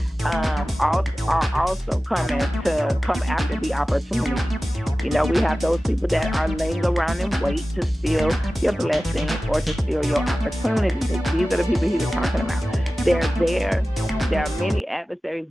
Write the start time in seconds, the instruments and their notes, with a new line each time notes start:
Already playing: analog synth bass A1
0.08 closed hi-hat
0.19 acid bass A2, open hi-hat, shaker
0.32 analog synth bass G1, acid bass A3, finger snap, closed hi-hat
0.44 acid bass C4, kick, snare, clap, closed hi-hat, shaker
0.57 acid bass G3, closed hi-hat
0.69 analog synth bass A1, kick, open hi-hat, shaker
0.81 acid bass G2, closed hi-hat
0.93 acid bass C3, kick, closed hi-hat, shaker
1.06 acid bass A1, finger snap, closed hi-hat
1.18 analog synth bass A1, acid bass A2, open hi-hat, shaker
1.31 acid bass A2, closed hi-hat
1.42 acid bass A2, kick, snare, clap, closed hi-hat, shaker
1.55 analog synth bass E1, acid bass C3, closed hi-hat
1.67 open hi-hat, shaker
1.80 snare, closed hi-hat
1.92 analog synth bass B1, kick, closed hi-hat, shaker
2.04 closed hi-hat
2.16 acid bass B2, snare, open hi-hat, shaker
2.29 analog synth bass A1, acid bass B3, finger snap, closed hi-hat
2.41 acid bass D4, kick, snare, clap, closed hi-hat, shaker
2.54 acid bass A3, closed hi-hat
2.65 analog synth bass B1, open hi-hat, shaker
2.78 acid bass A2, closed hi-hat
2.90 acid bass D3, kick, closed hi-hat, shaker
3.03 acid bass B1, finger snap, closed hi-hat
3.15 analog synth bass B1, acid bass B3, kick, open hi-hat, shaker
3.27 acid bass B3, closed hi-hat
3.39 acid bass D4, kick, snare, clap, closed hi-hat, shaker
3.52 analog synth bass B1, acid bass A3, closed hi-hat
3.64 open hi-hat, shaker
3.77 closed hi-hat
3.88 analog synth bass B1, kick, closed hi-hat, open hi-hat
4.01 closed hi-hat
4.13 acid bass B2, open hi-hat, shaker
4.26 analog synth bass A1, acid bass B3, finger snap, closed hi-hat
4.37 acid bass D4, kick, snare, clap, closed hi-hat, shaker
4.50 acid bass A3, closed hi-hat
4.62 analog synth bass B1, kick, open hi-hat, shaker
4.75 acid bass A2, closed hi-hat, mid tom
4.87 acid bass D3, kick, closed hi-hat, shaker
4.99 acid bass B1, finger snap, closed hi-hat
5.11 analog synth bass B1, acid bass B3, mid tom, open hi-hat, shaker
5.24 acid bass B3, closed hi-hat
5.36 acid bass D4, kick, snare, clap, closed hi-hat, shaker
5.49 analog synth bass B1, acid bass A3, closed hi-hat
5.60 open hi-hat, shaker
5.73 snare, closed hi-hat
5.85 analog synth bass A1, kick, closed hi-hat, shaker
5.98 closed hi-hat
6.10 acid bass A2, snare, open hi-hat, shaker
6.22 analog synth bass G1, acid bass A3, finger snap, closed hi-hat
6.34 acid bass C4, kick, snare, clap, closed hi-hat, shaker
6.47 acid bass G3, closed hi-hat
6.59 analog synth bass A1, open hi-hat, shaker
6.72 acid bass G2, closed hi-hat
6.83 acid bass C3, kick, closed hi-hat, shaker
6.96 acid bass A1, finger snap, closed hi-hat
7.08 analog synth bass A1, acid bass A3, kick, open hi-hat, shaker
7.21 acid bass A3, closed hi-hat
7.33 acid bass C4, kick, snare, clap, closed hi-hat, shaker
7.45 analog synth bass A1, acid bass G3, closed hi-hat
7.57 open hi-hat, shaker
7.70 closed hi-hat
7.82 analog synth bass A1, kick, closed hi-hat, open hi-hat
7.95 closed hi-hat
8.06 acid bass A2, open hi-hat, shaker
8.19 analog synth bass G1, acid bass A3, finger snap, closed hi-hat, mid tom
8.31 acid bass C4, kick, snare, clap, closed hi-hat, shaker
8.44 acid bass G3, closed hi-hat
8.56 analog synth bass A1, kick, open hi-hat, shaker
8.68 acid bass G2, closed hi-hat, mid tom
8.80 acid bass C3, closed hi-hat, high tom, shaker
8.93 acid bass A1, finger snap, snare, clap, closed hi-hat
9.05 analog synth bass A1, acid bass E3, snare, mid tom, open hi-hat, shaker
9.17 acid bass E3, snare, closed hi-hat
9.29 acid bass A3, snare, clap, closed hi-hat, shaker
9.42 analog synth bass E1, acid bass A2, closed hi-hat
9.54 snare, mid tom, open hi-hat, shaker
9.67 snare, closed hi-hat
9.78 analog synth bass B1, string section B3 A4 D5, kick, closed hi-hat, shaker
9.91 closed hi-hat
10.03 acid bass B2, snare, open hi-hat, shaker
10.16 analog synth bass A1, acid bass B3, finger snap, closed hi-hat
10.28 acid bass D4, kick, snare, clap, closed hi-hat, shaker
10.40 acid bass A3, closed hi-hat
10.52 analog synth bass B1, open hi-hat, shaker
10.65 acid bass A2, closed hi-hat
10.77 acid bass D3, kick, closed hi-hat, shaker
10.90 acid bass B1, finger snap, closed hi-hat
11.01 analog synth bass B1, acid bass B3, kick, open hi-hat, shaker
11.14 acid bass B3, closed hi-hat
11.26 acid bass D4, kick, snare, clap, closed hi-hat, shaker
11.39 analog synth bass B1, acid bass A3, closed hi-hat
11.51 open hi-hat, shaker
11.63 closed hi-hat
11.75 analog synth bass B1, kick, closed hi-hat, open hi-hat
11.88 closed hi-hat
12.00 acid bass B2, open hi-hat, shaker
12.13 analog synth bass A1, acid bass B3, finger snap, closed hi-hat
12.24 acid bass D4, kick, snare, clap, closed hi-hat, shaker
12.37 acid bass A3, closed hi-hat
12.49 analog synth bass B1, kick, open hi-hat, shaker
12.62 acid bass A2, closed hi-hat, mid tom
12.73 acid bass D3, kick, closed hi-hat, shaker
12.86 acid bass B1, finger snap, closed hi-hat
12.98 analog synth bass B1, acid bass B3, mid tom, open hi-hat, shaker
13.11 acid bass B3, closed hi-hat
13.23 acid bass D4, kick, snare, clap, closed hi-hat, shaker
13.35 analog synth bass B1, acid bass A3, closed hi-hat
13.47 open hi-hat, shaker
13.60 snare, closed hi-hat
13.72 analog synth bass A1, string section A3 G4 C5, kick, closed hi-hat, shaker
13.85 closed hi-hat
13.96 acid bass A2, snare, open hi-hat, shaker
14.09 analog synth bass G1, acid bass A3, finger snap, closed hi-hat
14.21 acid bass C4, kick, snare, clap, closed hi-hat, shaker
14.34 acid bass G3, closed hi-hat
14.46 analog synth bass A1, open hi-hat, shaker
14.58 acid bass G2, closed hi-hat
14.70 acid bass C3, kick, closed hi-hat, shaker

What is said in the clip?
um, also are also coming to come after the opportunity. You know, we have those people that are laying around in wait to steal your blessing or to steal your opportunity. These are the people he was talking about. They're there. There are many adversaries.